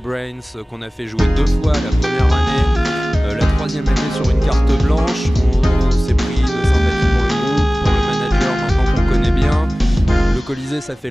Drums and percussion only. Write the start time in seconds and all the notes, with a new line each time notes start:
1.19 kick, closed hi-hat, tambourine
1.36 closed hi-hat
1.47 closed hi-hat, tambourine
1.64 kick, closed hi-hat
1.74 snare, clap, closed hi-hat, tambourine
1.92 closed hi-hat
2.02 closed hi-hat, tambourine
2.19 kick, closed hi-hat
2.30 closed hi-hat, tambourine
2.47 snare, closed hi-hat
2.58 kick, snare, closed hi-hat
2.75 closed hi-hat
2.85 snare, clap, closed hi-hat, tambourine
3.03 closed hi-hat
3.13 kick, closed hi-hat, tambourine
3.30 closed hi-hat
3.41 kick, closed hi-hat, tambourine
3.58 closed hi-hat
3.69 closed hi-hat, tambourine
3.86 closed hi-hat
3.96 snare, clap, closed hi-hat, tambourine
4.14 closed hi-hat
4.24 kick, closed hi-hat, tambourine
4.42 closed hi-hat
4.52 closed hi-hat, tambourine
4.69 snare, closed hi-hat
4.80 kick, snare, closed hi-hat
4.97 closed hi-hat
5.08 snare, clap, closed hi-hat, tambourine
5.25 kick, closed hi-hat
5.36 kick, closed hi-hat, tambourine
5.53 closed hi-hat
5.63 kick, closed hi-hat, tambourine
5.81 closed hi-hat
5.91 closed hi-hat, tambourine
6.08 kick, closed hi-hat
6.19 snare, clap, closed hi-hat, tambourine
6.36 closed hi-hat
6.47 closed hi-hat, tambourine
6.64 kick, closed hi-hat
6.74 closed hi-hat, tambourine
6.91 snare, closed hi-hat
7.02 kick, snare, closed hi-hat
7.19 closed hi-hat
7.30 snare, clap, closed hi-hat, tambourine
7.47 closed hi-hat
7.57 kick, closed hi-hat, tambourine
7.75 closed hi-hat
7.85 kick, closed hi-hat, tambourine
8.03 closed hi-hat
8.13 closed hi-hat, tambourine
8.31 closed hi-hat
8.41 snare, clap, closed hi-hat, tambourine
8.59 closed hi-hat
8.69 kick, closed hi-hat, tambourine
8.86 closed hi-hat
8.96 kick, closed hi-hat
9.14 closed hi-hat
9.24 kick, closed hi-hat
9.42 kick, closed hi-hat
9.52 kick, closed hi-hat
9.70 closed hi-hat
9.80 snare, open hi-hat
9.97 kick, closed hi-hat
10.08 kick, crash